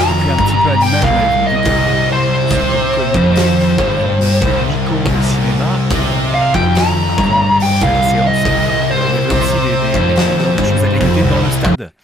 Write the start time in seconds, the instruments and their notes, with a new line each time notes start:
Already playing: double bass F1, distorted electric guitar F2
0.00 lead electric guitar A#5
0.39 double bass G1, distorted electric guitar G2, kick
0.81 lead electric guitar G5, open hi-hat
1.02 double bass C2, distorted electric guitar C2, lead electric guitar F5, kick
1.47 lead electric guitar D#5
1.65 double bass C2, distorted electric guitar C2, kick, open hi-hat
2.13 lead electric guitar C5
2.50 double bass C2, distorted electric guitar C3, kick, open hi-hat
3.14 double bass F1, distorted electric guitar F2, kick
3.36 snare, open hi-hat
3.59 snare
3.78 double bass G1, distorted electric guitar G2, kick
4.21 open hi-hat
4.42 double bass C2, distorted electric guitar C2, kick
5.06 double bass C2, distorted electric guitar C2, kick, open hi-hat
5.91 double bass C2, distorted electric guitar C3, kick, open hi-hat
6.34 lead electric guitar F5
6.54 double bass F1, distorted electric guitar F2, lead electric guitar G5, kick
6.75 lead electric guitar A#5, snare, open hi-hat
7.18 double bass G1, distorted electric guitar G2, kick
7.60 lead electric guitar G5, open hi-hat
7.82 double bass C2, distorted electric guitar C2, lead electric guitar F5, kick
8.27 lead electric guitar D#5
8.45 distorted electric guitar C2, double bass C2, kick, open hi-hat
8.91 lead electric guitar C5
9.30 double bass C2, distorted electric guitar C3, kick, open hi-hat
9.94 double bass F1, distorted electric guitar F2, kick
10.16 snare, open hi-hat
10.39 snare
10.58 double bass G1, distorted electric guitar G2, kick
11.00 double bass F1, distorted electric guitar F2, kick, open hi-hat
11.23 double bass C2, distorted electric guitar C2
11.65 double bass F1, distorted electric guitar F2, kick